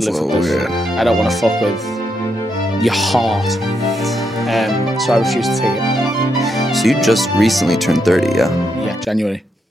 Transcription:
0.29 F2 C4 F4 A4 C5 D5
0.48 C4 F4 A4 C5
0.59 A5
0.67 F2 C4 F4 A4 C5 G5
0.86 C4 F4 A4 C5 F5
0.97 E5
1.05 F2 C4 F4 A4 C5 F5
1.24 C4 F4 A4 C5 G5
1.42 A2 C4 F4 A4 C5 F5
1.62 C4 F4 A4 C5 D5
1.74 D5
1.79 A2 C4 F4 A4 C5
1.97 C4 F4 A4 C5
2.16 A2 C4 F4 A4 C5
2.34 C4 F4 A4 C5
2.50 G2 G3 D4 E5
2.54 A#4
2.71 G3 D4 A#4 D5
2.79 A#5
2.89 G2 G3 D4 A#4 A5
3.07 G3 D4 A#4 G5
3.18 F5
3.26 G2 G3 D4 A#4 G5
3.43 G3 D4 A#4 A5
3.61 A#2 G3 D4 G4 A#4 G5
3.80 G3 D4 G4 A#4 E5
3.98 A#2 G3 D4 G4 A#4 D5
4.15 G3 D4 G4 A#4
4.33 A#2 G3 D4 G4 A#4
4.50 G3 D4 G4 A#4
4.68 C3 G3 C4 G4 E5
4.87 G3 C4 G4 D5
4.97 B5
5.05 C3 G3 C4 G4 A5
5.22 G3 C4 G4 G5
5.32 F5
5.41 C3 G3 C4 G4 G5
5.59 G3 C4 G4 A5
5.77 C3 A3 D4 F4 D5 G5
5.95 A3 D4 F4 D5 F5
6.06 D6
6.14 C3 A3 D4 F4 D5 C6
6.33 A3 D4 F4 D5 B5
6.43 A5
6.52 C3 A3 D4 F4 D5 G5
6.69 A3 D4 F4 D5 F5
6.88 B2 G3 D4 D5 E5
7.08 D5
7.18 B5
7.27 G2 F3 A5
7.47 G5
7.57 F5
7.66 A2 E3 C4 E4 A4 E5
7.85 F3 B4 D5
8.04 G2 G3 C4 E4 C5
8.44 F2
8.64 E2
8.74 C3
8.83 B2 G3 B3 D4 D5

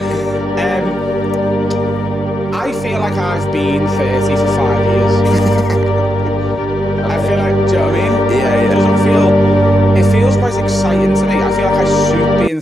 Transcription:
Already playing: G1 G2 A#3 D4 G4 A#4 D5
2.63 G1 G2 A#3 D4 G4 A#4 D5
6.57 G1 G2 A#3 D4 G4 A#4 D5
6.98 G5
10.52 G1 G2 A#3 G4 A#4 D5
11.30 D#4 A#4

